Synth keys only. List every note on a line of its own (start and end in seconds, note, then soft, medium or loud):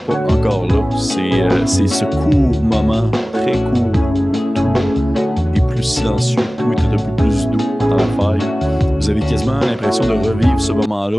0.09 0.65 D3 medium
0.09 0.65 A3 medium
0.09 0.65 F#4 medium
0.09 0.65 C#5 medium
0.69 1.26 B3 medium
0.69 1.26 C#4 medium
0.69 1.26 E4 medium
0.69 1.27 G#4 loud
1.31 1.86 B3 medium
1.31 1.87 C#4 medium
1.31 1.87 E4 medium
1.31 1.87 G#4 loud
1.90 3.28 A3 medium
1.90 3.29 E4 medium
1.90 3.30 F#4 medium
1.90 3.29 C#5 medium
3.33 3.89 A3 medium
3.33 3.90 E4 medium
3.33 3.90 F#4 medium
3.33 3.89 C#5 medium
3.93 4.50 A3 medium
3.93 4.50 C#4 medium
3.93 4.51 E4 medium
3.93 4.51 G#4 loud
4.55 5.11 A3 medium
4.55 5.11 C#4 medium
4.55 5.11 E4 medium
4.55 5.11 G#4 loud
5.14 6.54 D3 medium
5.14 6.53 A3 medium
5.14 6.54 F#4 medium
5.14 6.53 C#5 medium
6.58 7.14 D3 medium
6.58 7.13 A3 medium
6.58 7.14 F#4 medium
6.58 7.14 C#5 medium
7.18 7.75 B3 medium
7.18 7.75 C#4 medium
7.18 7.75 E4 medium
7.18 7.75 G#4 loud
7.79 8.35 B3 medium
7.79 8.35 C#4 medium
7.79 8.36 E4 medium
7.79 8.36 G#4 loud
8.38 9.77 A3 medium
8.38 9.78 E4 medium
8.38 9.78 F#4 medium
8.38 9.77 C#5 medium
9.82 10.38 A3 medium
9.82 10.38 E4 medium
9.82 10.39 F#4 medium
9.82 10.38 C#5 medium
10.42 10.86 A3 medium
10.42 10.86 C#4 medium
10.42 10.86 E4 medium
10.42 10.86 G#4 loud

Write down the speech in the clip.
pas encore là. C'est euh, c'est ce court moment, très court, où tout est plus silencieux, tout est un peu plus doux dans la faille. Vous avez quasiment l'impression de revivre ce moment-là